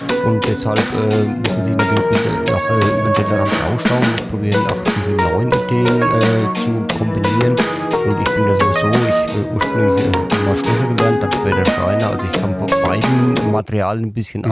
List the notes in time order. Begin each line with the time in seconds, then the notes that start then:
Already playing: A#1 C#3 F4 G#4
0.09 B3 B4, kick, closed hi-hat
0.42 kick, closed hi-hat
0.76 B3, snare, closed hi-hat
1.11 F4, closed hi-hat
1.44 F#1 F#2, kick, closed hi-hat
1.79 E3 A#4, closed hi-hat
1.96 E1, kick
2.13 A#3, snare, closed hi-hat
2.46 F#1 C#5, kick, closed hi-hat
2.50 D#4
2.81 C#2 E3, kick, closed hi-hat
3.14 F#2 D#4, kick, closed hi-hat
3.52 E3, snare
3.85 A#3, snare
4.02 snare
4.17 B1, kick, closed hi-hat
4.51 F#3 B4, closed hi-hat
4.69 A#1, kick
4.85 G#4, snare, closed hi-hat
5.18 G#1 D#4 A#4, closed hi-hat
5.52 F#1 F#3 B4, kick, closed hi-hat
5.85 B1 D#4 A#4, kick, closed hi-hat
6.01 C#5
6.21 F#3, snare, closed hi-hat
6.55 A#3, closed hi-hat
6.89 E1 E3, kick, closed hi-hat
7.24 A#3 B4, closed hi-hat
7.41 F#1, kick
7.57 D#4 G#4, snare, closed hi-hat
7.91 E1 F#4 A#4, closed hi-hat
8.10 G#4
8.26 B1 B4, kick, closed hi-hat
8.59 E2 G#4 C#5, kick, closed hi-hat
8.76 D#5
8.93 A#3, snare, closed hi-hat
9.28 D#4, closed hi-hat
9.61 C#2 C#3 B4, kick, closed hi-hat
9.96 B3, closed hi-hat
10.13 B1 A#4, kick
10.30 F4 G#4, snare, closed hi-hat
10.64 A#1 A#4, snare, closed hi-hat
10.98 G#1 B3 G#4, kick, closed hi-hat
11.31 C#2 A#4, kick, closed hi-hat
11.52 B4
11.65 B3 D#5, snare, closed hi-hat
11.99 D#4, closed hi-hat
12.19 F4
12.33 F#1 F#2, kick, closed hi-hat
12.68 E3 C#5, closed hi-hat
12.85 G#1, kick
13.01 A#3 G#4, snare, closed hi-hat
13.36 F#1 D#4, kick, closed hi-hat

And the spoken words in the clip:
und deshalb äh, muss man sich natürlich ein bisschen auch, äh, über den Tellerrand rausschauen, muss probieren, auch sich mit neuen Ideen äh, zu kombinieren und ich bin ja sowieso, ich äh, ursprünglich äh, mal Schlosser gelernt, dann später Schreiner, also ich habe von beiden Materialien ein bisschen mhm.